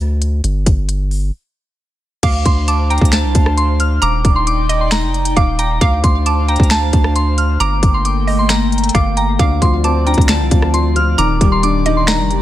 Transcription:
Already playing: 808-style bass D2
0.22 closed hi-hat
0.44 808-style bass G1, closed hi-hat
0.66 808-style bass G1, kick, closed hi-hat
0.89 closed hi-hat
1.11 open hi-hat
2.23 808-style bass D2, analog synth pad D4 C5 F5, synth pluck F5, synth bell D6, kick, closed hi-hat, crash
2.45 808-style bass D2, synth bell C6, kick, closed hi-hat
2.68 synth pluck A5, synth bell D6, closed hi-hat
2.90 synth pluck G5, synth bell A#5, closed hi-hat
2.98 808-style bass D2, kick, closed hi-hat
3.05 closed hi-hat
3.12 synth pluck A5, synth bell A5, finger snap, snare, closed hi-hat
3.24 808-style bass C2
3.35 808-style bass D2, kick, closed hi-hat
3.46 cross-stick
3.57 synth bell C6, closed hi-hat
3.80 synth bell F6, closed hi-hat
4.02 808-style bass D#1, analog synth pad D#4 D5 G5, synth pluck A#5, synth bell D6, closed hi-hat
4.25 808-style bass D#1, kick, closed hi-hat
4.36 synth bell C6
4.47 synth bell D6, closed hi-hat
4.69 synth pluck D#5, closed hi-hat
4.81 synth bell C6
4.91 synth bell A#5, finger snap, snare, closed hi-hat
5.03 808-style bass F1
5.14 closed hi-hat
5.25 closed hi-hat
5.36 808-style bass D#1, synth pluck F5, synth bell D6, kick, closed hi-hat
5.59 synth pluck G5, synth bell A#5, closed hi-hat
5.81 808-style bass D2, analog synth pad D4 C5 F5, synth pluck F5, synth bell D6, kick, closed hi-hat
6.04 808-style bass D2, synth bell C6, kick, closed hi-hat
6.26 synth pluck A5, synth bell D6, closed hi-hat
6.48 synth pluck G5, synth bell A#5, closed hi-hat
6.56 808-style bass D2, kick, closed hi-hat
6.63 closed hi-hat
6.70 synth pluck A5, synth bell A5, finger snap, snare, closed hi-hat
6.93 808-style bass D2, kick, closed hi-hat
7.04 cross-stick
7.16 synth bell C6, closed hi-hat
7.38 synth bell F6, closed hi-hat
7.60 808-style bass G1, analog synth pad A3 A#3 G5, synth pluck A#5, synth bell D6, closed hi-hat
7.83 808-style bass G1, kick, closed hi-hat
7.94 synth bell C6
8.05 synth bell D6, closed hi-hat
8.27 synth pluck D#5, open hi-hat
8.39 synth bell C6
8.49 synth bell A#5, finger snap, snare, closed hi-hat
8.72 closed hi-hat
8.78 closed hi-hat
8.84 closed hi-hat
8.89 closed hi-hat
8.95 808-style bass G1, synth pluck F5, synth bell D6, kick, cross-stick, closed hi-hat
9.17 synth pluck G5, synth bell A#5, closed hi-hat
9.39 808-style bass D2, felt piano D3, analog synth pad C4 F4 D5, synth pluck F5, synth bell D6, kick, closed hi-hat
9.62 808-style bass D2, felt piano F3, synth bell C6, kick, closed hi-hat
9.84 felt piano C4, synth pluck A5, synth bell D6, closed hi-hat
10.06 felt piano D4, synth pluck G5, synth bell A#5, closed hi-hat
10.14 808-style bass D2, kick, closed hi-hat
10.21 closed hi-hat
10.28 felt piano D3, synth pluck A5, synth bell A5, finger snap, snare, closed hi-hat
10.40 808-style bass C2
10.51 808-style bass D2, felt piano F3, kick, closed hi-hat
10.62 cross-stick
10.74 felt piano F3, synth bell C6, closed hi-hat
10.96 felt piano F3, synth bell F6, closed hi-hat
11.18 808-style bass D#1, felt piano D#3, analog synth pad D#3 G3 D5, synth pluck A#5, synth bell D6, closed hi-hat
11.41 808-style bass D#1, felt piano G3, kick, closed hi-hat
11.52 synth bell C6
11.63 felt piano D4, synth bell D6, closed hi-hat
11.86 felt piano D#4, synth pluck D#5, closed hi-hat
11.97 synth bell C6
12.07 felt piano D#3, synth bell A#5, finger snap, snare, closed hi-hat
12.19 808-style bass F1
12.30 felt piano G3, closed hi-hat

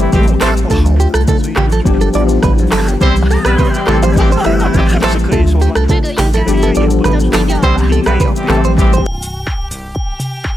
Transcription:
Already playing: tine electric piano E3 G3 A3 C4 G4
0.13 sub bass A1, horn section E3 G3 C4 G4, kick, high conga, low conga, shaker
0.27 high conga, shaker
0.41 sub bass A1, horn section E3 A3 C4 A4, clean electric guitar C5, cross-stick, clap, open hi-hat, high conga
0.57 shaker
0.69 sub bass D2, tine electric piano A3 D4 F4, clean electric guitar A4, kick, low conga, shaker
0.86 high conga, shaker
1.00 clean electric guitar G4, shaker
1.14 sub bass C2, clean electric guitar A4, cross-stick, shaker
1.28 clean electric guitar A4, kick, low conga, shaker
1.43 shaker
1.56 sub bass A1, clean electric guitar G4, cross-stick, clap, low conga
1.72 clean electric guitar A4, high conga, shaker
1.84 sub bass G1, tine electric piano F3 G3 B3 D4 G4, kick, shaker
2.01 clean electric guitar A4, high conga, shaker
2.13 sub bass A1, tine electric piano F3 G3 B3 D4 E4, clean electric guitar D5, shaker
2.29 shaker
2.43 sub bass A1, clean electric guitar B4, kick, cross-stick, high conga, low conga, shaker
2.58 high conga, shaker
2.72 sub bass G1, clean electric guitar A4, cross-stick, clap, open hi-hat, high conga
2.88 clean electric guitar G4, shaker
3.00 sub bass C2, tine electric piano E3 G3 B3 C4 G4, horn section G3 C4 E4 C5, clean electric guitar C5, kick, low conga, shaker
3.16 high conga, shaker
3.31 clean electric guitar A4, shaker
3.45 sub bass B1, horn section G3 B3 E4 B4, clean electric guitar B4, cross-stick, shaker
3.59 clean electric guitar B4, kick, low conga, shaker
3.74 horn section E3 G3 C4 G4, shaker
3.86 sub bass A1, tine electric piano E3 G3 A3 C4 G4, horn section E3 A3 C4 A4, clean electric guitar A4, cross-stick, clap, low conga
4.03 clean electric guitar C5, high conga, shaker
4.16 horn section E3 G3 C4 G4, kick, shaker
4.32 clean electric guitar C5, high conga, shaker
4.44 sub bass G1, tine electric piano E3 G3 A3 C4 E4, clean electric guitar E5, cross-stick, shaker
4.60 horn section C3 E3 A3 E4, shaker
4.74 sub bass A1, horn section E3 G3 C4 G4, kick, high conga, low conga, shaker
4.89 high conga, shaker
5.03 sub bass A1, horn section E3 A3 C4 A4, clean electric guitar C5, cross-stick, clap, open hi-hat, high conga
5.19 shaker
5.31 sub bass D2, tine electric piano A3 D4 F4, clean electric guitar A4, kick, low conga, shaker
5.47 high conga, shaker
5.62 clean electric guitar G4, shaker
5.75 sub bass C2, clean electric guitar A4, cross-stick, shaker
5.89 clean electric guitar A4, kick, low conga, shaker
6.05 shaker
6.18 sub bass A1, clean electric guitar G4, cross-stick, clap, open hi-hat, low conga, shaker
6.33 clean electric guitar A4, high conga, shaker
6.46 sub bass G1, tine electric piano F3 G3 B3 D4 G4, shaker
6.62 clean electric guitar A4, high conga, shaker
6.75 sub bass A1, tine electric piano F3 G3 B3 D4 A4, clean electric guitar D5, shaker
6.90 shaker
7.04 sub bass A1, clean electric guitar B4, cross-stick, high conga, low conga, shaker
7.20 high conga, shaker
7.33 sub bass G1, clean electric guitar A4, cross-stick, clap, open hi-hat, high conga, shaker
7.50 clean electric guitar G4, shaker
7.61 sub bass C2, tine electric piano E3 G3 B3 C4 G4, horn section G3 C4 E4 C5, clean electric guitar C5, kick, low conga, shaker
7.78 high conga, shaker
7.92 clean electric guitar A4, shaker
8.06 sub bass B1, horn section G3 B3 E4 B4, clean electric guitar B4, cross-stick, shaker
8.20 clean electric guitar B4, kick, low conga, shaker
8.35 horn section E3 G3 C4 G4, shaker
8.48 sub bass A1, tine electric piano E3 G3 A3 C4 G4, horn section E3 A3 C4 A4, clean electric guitar A4, cross-stick, clap, low conga
8.64 clean electric guitar C5, high conga, shaker
8.78 horn section E3 G3 C4 G4, kick, shaker
8.93 clean electric guitar C5, high conga, shaker

